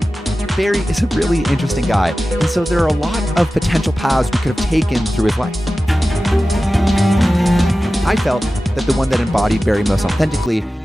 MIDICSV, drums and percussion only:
0, 0, Header, 1, 2, 480
1, 0, Start_track
1, 0, Tempo, 480000
1, 18, Time_signature, 4, 2, 24, 8
1, 10460, End_track
2, 0, Start_track
2, 0, Title_t, "Drums"
2, 18, Note_on_c, 9, 36, 117
2, 19, Note_on_c, 9, 42, 80
2, 22, Note_on_c, 9, 82, 32
2, 118, Note_off_c, 9, 36, 0
2, 119, Note_off_c, 9, 42, 0
2, 122, Note_off_c, 9, 82, 0
2, 150, Note_on_c, 9, 42, 52
2, 152, Note_on_c, 9, 39, 37
2, 250, Note_off_c, 9, 42, 0
2, 252, Note_off_c, 9, 39, 0
2, 259, Note_on_c, 9, 38, 56
2, 259, Note_on_c, 9, 46, 99
2, 262, Note_on_c, 9, 82, 73
2, 359, Note_off_c, 9, 38, 0
2, 359, Note_off_c, 9, 46, 0
2, 362, Note_off_c, 9, 82, 0
2, 390, Note_on_c, 9, 42, 38
2, 394, Note_on_c, 9, 82, 44
2, 490, Note_off_c, 9, 42, 0
2, 494, Note_off_c, 9, 82, 0
2, 498, Note_on_c, 9, 36, 117
2, 498, Note_on_c, 9, 42, 80
2, 500, Note_on_c, 9, 39, 122
2, 502, Note_on_c, 9, 82, 32
2, 598, Note_off_c, 9, 36, 0
2, 598, Note_off_c, 9, 42, 0
2, 600, Note_off_c, 9, 39, 0
2, 602, Note_off_c, 9, 82, 0
2, 630, Note_on_c, 9, 42, 54
2, 730, Note_off_c, 9, 42, 0
2, 738, Note_on_c, 9, 38, 80
2, 738, Note_on_c, 9, 46, 103
2, 742, Note_on_c, 9, 82, 76
2, 838, Note_off_c, 9, 38, 0
2, 838, Note_off_c, 9, 46, 0
2, 842, Note_off_c, 9, 82, 0
2, 874, Note_on_c, 9, 82, 44
2, 974, Note_off_c, 9, 82, 0
2, 978, Note_on_c, 9, 36, 109
2, 979, Note_on_c, 9, 42, 78
2, 982, Note_on_c, 9, 82, 33
2, 1078, Note_off_c, 9, 36, 0
2, 1079, Note_off_c, 9, 42, 0
2, 1082, Note_off_c, 9, 82, 0
2, 1110, Note_on_c, 9, 38, 80
2, 1110, Note_on_c, 9, 42, 55
2, 1210, Note_off_c, 9, 38, 0
2, 1210, Note_off_c, 9, 42, 0
2, 1219, Note_on_c, 9, 46, 102
2, 1222, Note_on_c, 9, 82, 76
2, 1319, Note_off_c, 9, 46, 0
2, 1322, Note_off_c, 9, 82, 0
2, 1350, Note_on_c, 9, 42, 39
2, 1354, Note_on_c, 9, 82, 44
2, 1451, Note_off_c, 9, 42, 0
2, 1454, Note_off_c, 9, 82, 0
2, 1458, Note_on_c, 9, 36, 115
2, 1459, Note_on_c, 9, 42, 82
2, 1461, Note_on_c, 9, 39, 117
2, 1463, Note_on_c, 9, 82, 33
2, 1558, Note_off_c, 9, 36, 0
2, 1559, Note_off_c, 9, 42, 0
2, 1561, Note_off_c, 9, 39, 0
2, 1563, Note_off_c, 9, 82, 0
2, 1591, Note_on_c, 9, 42, 54
2, 1591, Note_on_c, 9, 64, 91
2, 1691, Note_off_c, 9, 42, 0
2, 1691, Note_off_c, 9, 64, 0
2, 1699, Note_on_c, 9, 46, 101
2, 1703, Note_on_c, 9, 82, 74
2, 1799, Note_off_c, 9, 46, 0
2, 1803, Note_off_c, 9, 82, 0
2, 1830, Note_on_c, 9, 38, 75
2, 1830, Note_on_c, 9, 64, 88
2, 1834, Note_on_c, 9, 82, 42
2, 1930, Note_off_c, 9, 38, 0
2, 1930, Note_off_c, 9, 64, 0
2, 1934, Note_off_c, 9, 82, 0
2, 1938, Note_on_c, 9, 36, 120
2, 1939, Note_on_c, 9, 42, 74
2, 1943, Note_on_c, 9, 82, 31
2, 2038, Note_off_c, 9, 36, 0
2, 2039, Note_off_c, 9, 42, 0
2, 2043, Note_off_c, 9, 82, 0
2, 2071, Note_on_c, 9, 42, 51
2, 2072, Note_on_c, 9, 39, 38
2, 2171, Note_off_c, 9, 42, 0
2, 2172, Note_off_c, 9, 39, 0
2, 2179, Note_on_c, 9, 38, 59
2, 2179, Note_on_c, 9, 46, 104
2, 2182, Note_on_c, 9, 82, 73
2, 2279, Note_off_c, 9, 38, 0
2, 2279, Note_off_c, 9, 46, 0
2, 2282, Note_off_c, 9, 82, 0
2, 2310, Note_on_c, 9, 42, 35
2, 2314, Note_on_c, 9, 82, 43
2, 2410, Note_off_c, 9, 42, 0
2, 2414, Note_off_c, 9, 82, 0
2, 2418, Note_on_c, 9, 36, 121
2, 2419, Note_on_c, 9, 42, 78
2, 2420, Note_on_c, 9, 39, 122
2, 2422, Note_on_c, 9, 82, 32
2, 2518, Note_off_c, 9, 36, 0
2, 2519, Note_off_c, 9, 42, 0
2, 2520, Note_off_c, 9, 39, 0
2, 2522, Note_off_c, 9, 82, 0
2, 2550, Note_on_c, 9, 42, 54
2, 2650, Note_off_c, 9, 42, 0
2, 2659, Note_on_c, 9, 46, 105
2, 2662, Note_on_c, 9, 82, 75
2, 2759, Note_off_c, 9, 46, 0
2, 2762, Note_off_c, 9, 82, 0
2, 2790, Note_on_c, 9, 36, 62
2, 2794, Note_on_c, 9, 82, 42
2, 2890, Note_off_c, 9, 36, 0
2, 2894, Note_off_c, 9, 82, 0
2, 2898, Note_on_c, 9, 36, 115
2, 2899, Note_on_c, 9, 42, 78
2, 2903, Note_on_c, 9, 82, 31
2, 2998, Note_off_c, 9, 36, 0
2, 2999, Note_off_c, 9, 42, 0
2, 3003, Note_off_c, 9, 82, 0
2, 3030, Note_on_c, 9, 38, 82
2, 3030, Note_on_c, 9, 42, 53
2, 3130, Note_off_c, 9, 38, 0
2, 3130, Note_off_c, 9, 42, 0
2, 3139, Note_on_c, 9, 46, 106
2, 3142, Note_on_c, 9, 82, 74
2, 3239, Note_off_c, 9, 46, 0
2, 3242, Note_off_c, 9, 82, 0
2, 3270, Note_on_c, 9, 42, 37
2, 3274, Note_on_c, 9, 82, 44
2, 3370, Note_off_c, 9, 42, 0
2, 3374, Note_off_c, 9, 82, 0
2, 3378, Note_on_c, 9, 36, 120
2, 3379, Note_on_c, 9, 42, 80
2, 3380, Note_on_c, 9, 39, 124
2, 3382, Note_on_c, 9, 82, 32
2, 3478, Note_off_c, 9, 36, 0
2, 3479, Note_off_c, 9, 42, 0
2, 3480, Note_off_c, 9, 39, 0
2, 3482, Note_off_c, 9, 82, 0
2, 3510, Note_on_c, 9, 42, 51
2, 3610, Note_off_c, 9, 42, 0
2, 3618, Note_on_c, 9, 46, 110
2, 3618, Note_on_c, 9, 64, 84
2, 3622, Note_on_c, 9, 82, 72
2, 3718, Note_off_c, 9, 46, 0
2, 3718, Note_off_c, 9, 64, 0
2, 3722, Note_off_c, 9, 82, 0
2, 3750, Note_on_c, 9, 38, 81
2, 3750, Note_on_c, 9, 42, 35
2, 3753, Note_on_c, 9, 82, 42
2, 3850, Note_off_c, 9, 38, 0
2, 3850, Note_off_c, 9, 42, 0
2, 3853, Note_off_c, 9, 82, 0
2, 3858, Note_on_c, 9, 36, 124
2, 3859, Note_on_c, 9, 42, 73
2, 3862, Note_on_c, 9, 82, 31
2, 3958, Note_off_c, 9, 36, 0
2, 3959, Note_off_c, 9, 42, 0
2, 3962, Note_off_c, 9, 82, 0
2, 3990, Note_on_c, 9, 42, 50
2, 3992, Note_on_c, 9, 39, 37
2, 4090, Note_off_c, 9, 42, 0
2, 4092, Note_off_c, 9, 39, 0
2, 4099, Note_on_c, 9, 38, 62
2, 4099, Note_on_c, 9, 46, 106
2, 4102, Note_on_c, 9, 82, 73
2, 4199, Note_off_c, 9, 38, 0
2, 4199, Note_off_c, 9, 46, 0
2, 4202, Note_off_c, 9, 82, 0
2, 4230, Note_on_c, 9, 42, 35
2, 4234, Note_on_c, 9, 82, 41
2, 4330, Note_off_c, 9, 42, 0
2, 4334, Note_off_c, 9, 82, 0
2, 4338, Note_on_c, 9, 36, 122
2, 4339, Note_on_c, 9, 42, 77
2, 4340, Note_on_c, 9, 39, 124
2, 4342, Note_on_c, 9, 82, 32
2, 4438, Note_off_c, 9, 36, 0
2, 4439, Note_off_c, 9, 42, 0
2, 4440, Note_off_c, 9, 39, 0
2, 4442, Note_off_c, 9, 82, 0
2, 4470, Note_on_c, 9, 42, 51
2, 4570, Note_off_c, 9, 42, 0
2, 4578, Note_on_c, 9, 38, 88
2, 4578, Note_on_c, 9, 46, 110
2, 4582, Note_on_c, 9, 82, 73
2, 4678, Note_off_c, 9, 38, 0
2, 4678, Note_off_c, 9, 46, 0
2, 4682, Note_off_c, 9, 82, 0
2, 4714, Note_on_c, 9, 82, 41
2, 4814, Note_off_c, 9, 82, 0
2, 4818, Note_on_c, 9, 36, 121
2, 4819, Note_on_c, 9, 42, 77
2, 4822, Note_on_c, 9, 82, 32
2, 4918, Note_off_c, 9, 36, 0
2, 4919, Note_off_c, 9, 42, 0
2, 4922, Note_off_c, 9, 82, 0
2, 4950, Note_on_c, 9, 38, 87
2, 4950, Note_on_c, 9, 42, 51
2, 5050, Note_off_c, 9, 38, 0
2, 5050, Note_off_c, 9, 42, 0
2, 5058, Note_on_c, 9, 46, 108
2, 5062, Note_on_c, 9, 82, 73
2, 5158, Note_off_c, 9, 46, 0
2, 5162, Note_off_c, 9, 82, 0
2, 5190, Note_on_c, 9, 42, 37
2, 5194, Note_on_c, 9, 82, 43
2, 5290, Note_off_c, 9, 42, 0
2, 5294, Note_off_c, 9, 82, 0
2, 5298, Note_on_c, 9, 36, 121
2, 5299, Note_on_c, 9, 42, 76
2, 5301, Note_on_c, 9, 39, 115
2, 5302, Note_on_c, 9, 82, 31
2, 5398, Note_off_c, 9, 36, 0
2, 5399, Note_off_c, 9, 42, 0
2, 5401, Note_off_c, 9, 39, 0
2, 5402, Note_off_c, 9, 82, 0
2, 5430, Note_on_c, 9, 42, 49
2, 5430, Note_on_c, 9, 64, 94
2, 5530, Note_off_c, 9, 42, 0
2, 5530, Note_off_c, 9, 64, 0
2, 5538, Note_on_c, 9, 46, 109
2, 5542, Note_on_c, 9, 82, 73
2, 5638, Note_off_c, 9, 46, 0
2, 5642, Note_off_c, 9, 82, 0
2, 5670, Note_on_c, 9, 38, 82
2, 5670, Note_on_c, 9, 64, 95
2, 5673, Note_on_c, 9, 82, 41
2, 5770, Note_off_c, 9, 38, 0
2, 5770, Note_off_c, 9, 64, 0
2, 5773, Note_off_c, 9, 82, 0
2, 5778, Note_on_c, 9, 36, 120
2, 5778, Note_on_c, 9, 42, 72
2, 5782, Note_on_c, 9, 82, 31
2, 5878, Note_off_c, 9, 36, 0
2, 5878, Note_off_c, 9, 42, 0
2, 5882, Note_off_c, 9, 82, 0
2, 5910, Note_on_c, 9, 42, 51
2, 5912, Note_on_c, 9, 39, 36
2, 6010, Note_off_c, 9, 42, 0
2, 6012, Note_off_c, 9, 39, 0
2, 6019, Note_on_c, 9, 38, 62
2, 6019, Note_on_c, 9, 46, 106
2, 6022, Note_on_c, 9, 82, 74
2, 6119, Note_off_c, 9, 38, 0
2, 6119, Note_off_c, 9, 46, 0
2, 6122, Note_off_c, 9, 82, 0
2, 6150, Note_on_c, 9, 42, 34
2, 6154, Note_on_c, 9, 82, 43
2, 6250, Note_off_c, 9, 42, 0
2, 6254, Note_off_c, 9, 82, 0
2, 6258, Note_on_c, 9, 36, 121
2, 6259, Note_on_c, 9, 42, 74
2, 6260, Note_on_c, 9, 39, 117
2, 6262, Note_on_c, 9, 82, 33
2, 6358, Note_off_c, 9, 36, 0
2, 6359, Note_off_c, 9, 42, 0
2, 6360, Note_off_c, 9, 39, 0
2, 6362, Note_off_c, 9, 82, 0
2, 6390, Note_on_c, 9, 42, 50
2, 6490, Note_off_c, 9, 42, 0
2, 6498, Note_on_c, 9, 46, 110
2, 6502, Note_on_c, 9, 82, 76
2, 6598, Note_off_c, 9, 46, 0
2, 6602, Note_off_c, 9, 82, 0
2, 6629, Note_on_c, 9, 36, 62
2, 6634, Note_on_c, 9, 82, 42
2, 6729, Note_off_c, 9, 36, 0
2, 6734, Note_off_c, 9, 82, 0
2, 6738, Note_on_c, 9, 36, 112
2, 6739, Note_on_c, 9, 42, 72
2, 6742, Note_on_c, 9, 82, 32
2, 6838, Note_off_c, 9, 36, 0
2, 6839, Note_off_c, 9, 42, 0
2, 6842, Note_off_c, 9, 82, 0
2, 6870, Note_on_c, 9, 38, 87
2, 6870, Note_on_c, 9, 42, 50
2, 6970, Note_off_c, 9, 38, 0
2, 6970, Note_off_c, 9, 42, 0
2, 6978, Note_on_c, 9, 46, 107
2, 6982, Note_on_c, 9, 82, 73
2, 7078, Note_off_c, 9, 46, 0
2, 7082, Note_off_c, 9, 82, 0
2, 7110, Note_on_c, 9, 42, 34
2, 7114, Note_on_c, 9, 82, 43
2, 7210, Note_off_c, 9, 42, 0
2, 7214, Note_off_c, 9, 82, 0
2, 7218, Note_on_c, 9, 36, 121
2, 7218, Note_on_c, 9, 42, 74
2, 7220, Note_on_c, 9, 39, 117
2, 7222, Note_on_c, 9, 82, 32
2, 7318, Note_off_c, 9, 36, 0
2, 7318, Note_off_c, 9, 42, 0
2, 7320, Note_off_c, 9, 39, 0
2, 7322, Note_off_c, 9, 82, 0
2, 7350, Note_on_c, 9, 42, 50
2, 7450, Note_off_c, 9, 42, 0
2, 7458, Note_on_c, 9, 46, 106
2, 7458, Note_on_c, 9, 64, 86
2, 7462, Note_on_c, 9, 82, 74
2, 7558, Note_off_c, 9, 46, 0
2, 7558, Note_off_c, 9, 64, 0
2, 7562, Note_off_c, 9, 82, 0
2, 7590, Note_on_c, 9, 38, 83
2, 7590, Note_on_c, 9, 42, 33
2, 7594, Note_on_c, 9, 82, 41
2, 7690, Note_off_c, 9, 38, 0
2, 7690, Note_off_c, 9, 42, 0
2, 7694, Note_off_c, 9, 82, 0
2, 7698, Note_on_c, 9, 36, 116
2, 7699, Note_on_c, 9, 42, 73
2, 7702, Note_on_c, 9, 82, 33
2, 7798, Note_off_c, 9, 36, 0
2, 7799, Note_off_c, 9, 42, 0
2, 7802, Note_off_c, 9, 82, 0
2, 7830, Note_on_c, 9, 42, 50
2, 7831, Note_on_c, 9, 39, 36
2, 7930, Note_off_c, 9, 42, 0
2, 7931, Note_off_c, 9, 39, 0
2, 7938, Note_on_c, 9, 38, 61
2, 7938, Note_on_c, 9, 46, 104
2, 7941, Note_on_c, 9, 82, 78
2, 8038, Note_off_c, 9, 38, 0
2, 8038, Note_off_c, 9, 46, 0
2, 8041, Note_off_c, 9, 82, 0
2, 8070, Note_on_c, 9, 42, 36
2, 8073, Note_on_c, 9, 82, 44
2, 8170, Note_off_c, 9, 42, 0
2, 8173, Note_off_c, 9, 82, 0
2, 8178, Note_on_c, 9, 36, 117
2, 8178, Note_on_c, 9, 42, 74
2, 8180, Note_on_c, 9, 39, 110
2, 8182, Note_on_c, 9, 82, 34
2, 8278, Note_off_c, 9, 36, 0
2, 8278, Note_off_c, 9, 42, 0
2, 8280, Note_off_c, 9, 39, 0
2, 8282, Note_off_c, 9, 82, 0
2, 8309, Note_on_c, 9, 42, 51
2, 8409, Note_off_c, 9, 42, 0
2, 8418, Note_on_c, 9, 38, 85
2, 8418, Note_on_c, 9, 46, 105
2, 8421, Note_on_c, 9, 82, 77
2, 8518, Note_off_c, 9, 38, 0
2, 8518, Note_off_c, 9, 46, 0
2, 8521, Note_off_c, 9, 82, 0
2, 8553, Note_on_c, 9, 82, 45
2, 8653, Note_off_c, 9, 82, 0
2, 8658, Note_on_c, 9, 36, 108
2, 8658, Note_on_c, 9, 42, 76
2, 8661, Note_on_c, 9, 82, 33
2, 8758, Note_off_c, 9, 36, 0
2, 8758, Note_off_c, 9, 42, 0
2, 8761, Note_off_c, 9, 82, 0
2, 8789, Note_on_c, 9, 38, 86
2, 8789, Note_on_c, 9, 42, 51
2, 8889, Note_off_c, 9, 38, 0
2, 8889, Note_off_c, 9, 42, 0
2, 8897, Note_on_c, 9, 46, 105
2, 8901, Note_on_c, 9, 82, 77
2, 8997, Note_off_c, 9, 46, 0
2, 9001, Note_off_c, 9, 82, 0
2, 9029, Note_on_c, 9, 42, 36
2, 9032, Note_on_c, 9, 82, 45
2, 9129, Note_off_c, 9, 42, 0
2, 9132, Note_off_c, 9, 82, 0
2, 9137, Note_on_c, 9, 42, 74
2, 9138, Note_on_c, 9, 36, 117
2, 9139, Note_on_c, 9, 39, 112
2, 9141, Note_on_c, 9, 82, 33
2, 9237, Note_off_c, 9, 42, 0
2, 9238, Note_off_c, 9, 36, 0
2, 9239, Note_off_c, 9, 39, 0
2, 9241, Note_off_c, 9, 82, 0
2, 9269, Note_on_c, 9, 42, 51
2, 9269, Note_on_c, 9, 64, 91
2, 9369, Note_off_c, 9, 42, 0
2, 9369, Note_off_c, 9, 64, 0
2, 9378, Note_on_c, 9, 46, 102
2, 9381, Note_on_c, 9, 82, 78
2, 9478, Note_off_c, 9, 46, 0
2, 9481, Note_off_c, 9, 82, 0
2, 9509, Note_on_c, 9, 38, 84
2, 9509, Note_on_c, 9, 64, 87
2, 9513, Note_on_c, 9, 82, 43
2, 9609, Note_off_c, 9, 38, 0
2, 9609, Note_off_c, 9, 64, 0
2, 9613, Note_off_c, 9, 82, 0
2, 9618, Note_on_c, 9, 36, 113
2, 9618, Note_on_c, 9, 42, 74
2, 9621, Note_on_c, 9, 82, 33
2, 9718, Note_off_c, 9, 36, 0
2, 9718, Note_off_c, 9, 42, 0
2, 9721, Note_off_c, 9, 82, 0
2, 9750, Note_on_c, 9, 42, 50
2, 9751, Note_on_c, 9, 39, 34
2, 9850, Note_off_c, 9, 42, 0
2, 9851, Note_off_c, 9, 39, 0
2, 9858, Note_on_c, 9, 38, 60
2, 9858, Note_on_c, 9, 46, 101
2, 9862, Note_on_c, 9, 82, 82
2, 9958, Note_off_c, 9, 38, 0
2, 9958, Note_off_c, 9, 46, 0
2, 9962, Note_off_c, 9, 82, 0
2, 9990, Note_on_c, 9, 42, 36
2, 9993, Note_on_c, 9, 82, 46
2, 10090, Note_off_c, 9, 42, 0
2, 10093, Note_off_c, 9, 82, 0
2, 10098, Note_on_c, 9, 36, 115
2, 10098, Note_on_c, 9, 42, 76
2, 10100, Note_on_c, 9, 39, 112
2, 10102, Note_on_c, 9, 82, 34
2, 10198, Note_off_c, 9, 36, 0
2, 10198, Note_off_c, 9, 42, 0
2, 10200, Note_off_c, 9, 39, 0
2, 10202, Note_off_c, 9, 82, 0
2, 10230, Note_on_c, 9, 42, 51
2, 10330, Note_off_c, 9, 42, 0
2, 10338, Note_on_c, 9, 46, 101
2, 10341, Note_on_c, 9, 82, 82
2, 10438, Note_off_c, 9, 46, 0
2, 10441, Note_off_c, 9, 82, 0
2, 10460, End_track
0, 0, End_of_file